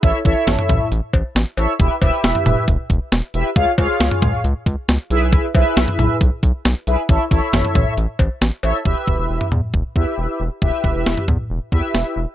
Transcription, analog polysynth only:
X:1
M:4/4
L:1/8
Q:1/4=136
K:Edor
V:1 name="Analog polysynth"
[EAce] [EAce]3 z3 [EAce] | [EGBe] [EGBe]3 z3 [EGBe] | [^E^Gc^e] [EGce]3 z3 [=EGB=e]- | [E^GBe] [EGBe]3 z3 [EGBe] |
[EAce] [EAce]3 z3 [EAce] | [EGBe]3 z2 [EGBe]2 z | [EGBe]3 z2 [EGBe]2 z |]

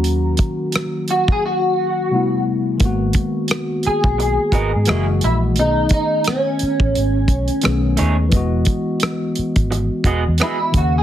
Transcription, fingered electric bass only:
X:1
M:4/4
L:1/16
Q:"Swing 16ths" 1/4=87
K:G#m
V:1 name="Fingered electric bass" clef=bass
D,,2 z12 z2 | G,,,2 z4 z B,,,2 z G,,, G,, F,,,2 A,,,2 | B,,,2 z4 z =A,,, G,,,2 B,,, z B,,,2 D,,2 | E,,,2 z4 z G,,,2 z E,,, E,, z2 D,,2 |]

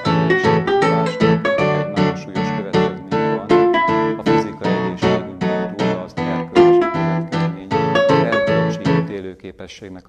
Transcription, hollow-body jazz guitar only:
X:1
M:4/4
L:1/8
Q:"Swing" 1/4=157
K:D
V:1 name="Hollow-body jazz guitar"
A F2 G A B2 c | d6- d z | z2 =F E2 z3 | z8 |
z2 =F E2 z3 | z c =c ^c3 z2 |]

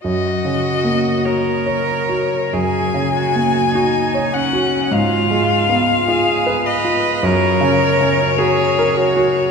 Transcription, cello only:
X:1
M:4/4
L:1/8
Q:1/4=51
K:F#
V:1 name="Cello"
F2 A2 G F D C | =F2 _A _c ^A2 G ^F |]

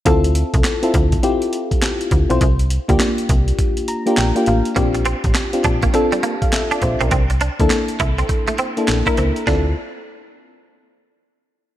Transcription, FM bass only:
X:1
M:4/4
L:1/16
Q:"Swing 16ths" 1/4=102
K:Dm
V:1 name="FM bass" clef=bass
D,,3 C,, z2 D,,2 z6 D,, =B,,, | C,,3 D,, z2 C,,2 z4 B,,, z A,,, z | B,,,3 A,,, z2 B,,,2 z6 B,,, =B,,, | C,,3 D,, z2 C,,2 z4 B,,, z ^C,, z |
D,,2 z12 z2 |]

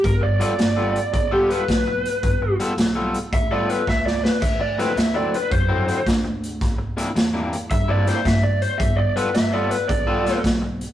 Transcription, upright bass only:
X:1
M:4/4
L:1/8
Q:"Swing" 1/4=110
K:Gmix
V:1 name="Upright bass" clef=bass
G,,,2 G,,,2 B,,,2 B,,,2 | G,,,2 B,,,2 D,,2 ^C,,2 | D,,2 D,,2 ^F,,2 D,,2 | C,,2 E,,2 G,,2 G,,2 |
G,,,2 G,,,2 B,,,2 B,,,2 |]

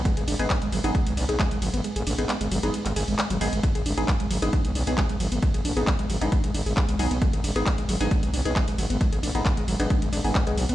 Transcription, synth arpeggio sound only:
X:1
M:4/4
L:1/16
Q:1/4=134
K:none
V:1 name="Synth arpeggio sound" clef=bass
^G, ^G D B, G, G, ^F, D G, G, D G G, G, F, B, | ^G, ^G D B, G, G, ^F, D G, G, G G, G, F, B, G, | ^G, ^G D B, G, G, ^F, D G, G, D G G, G, F, B, | ^G, ^G D B, G, G, ^F, D G, G, D G G, G, F, B, |
^G, ^G D B, G, G, ^F, D G, G, D G G, G, F, B, | ^G, ^G D B, G, G, ^F, D G, G, D G G, G, F, B, |]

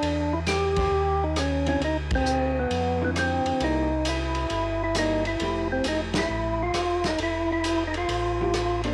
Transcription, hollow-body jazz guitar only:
X:1
M:4/4
L:1/8
Q:"Swing" 1/4=134
K:F
V:1 name="Hollow-body jazz guitar"
z3 [_E,_DGc] z3 [=D,F,C=E] | z4 z [D,F,CE]3 | [G,B,E] z4 z [G,B,E] z | [F,A,EG]4- [F,A,EG] z3 |
z4 z [F,A,EG] z [B,DAc] |]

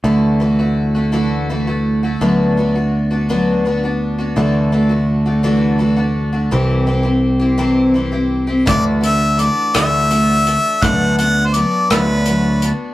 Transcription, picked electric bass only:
X:1
M:6/8
L:1/8
Q:3/8=56
K:Dmix
V:1 name="Picked electric bass" clef=bass
D,,6 | D,,6 | D,,6 | C,,6 |
D,,3 D,,3 | D,,3 D,,3 |]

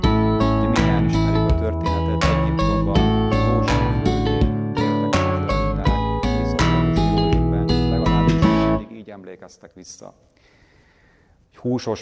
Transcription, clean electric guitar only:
X:1
M:4/4
L:1/16
Q:"Swing 16ths" 1/4=82
K:A
V:1 name="Clean electric guitar"
A2 c2 B z2 A z2 B2 c z c z | A2 c2 B z2 A z2 B2 c z c z | B2 c2 B z2 G z2 G2 B z c2 | z16 |]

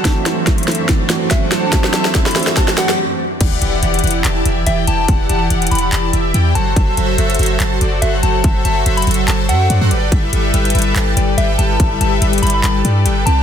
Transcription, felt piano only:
X:1
M:4/4
L:1/8
Q:"Swing 16ths" 1/4=143
K:G
V:1 name="Felt piano"
[E,A,CDF]3 [E,A,CDA] z [E,A,CDF]3 | [E,A,CDF]3 [E,A,CDF]3 z2 | z8 | z8 |
z8 | z8 | z8 | z8 |]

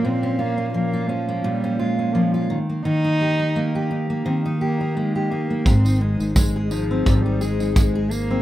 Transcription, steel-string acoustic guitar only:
X:1
M:4/4
L:1/16
Q:"Swing 16ths" 1/4=86
K:Ab
V:1 name="Steel-string acoustic guitar"
[B,,B,] D F D F, F D B, B,, D F D F, F E, B, | E, E G E B, G E B, E, E G E B, G E B, | A,, E A E A, A E C A,, E A E A, A E C |]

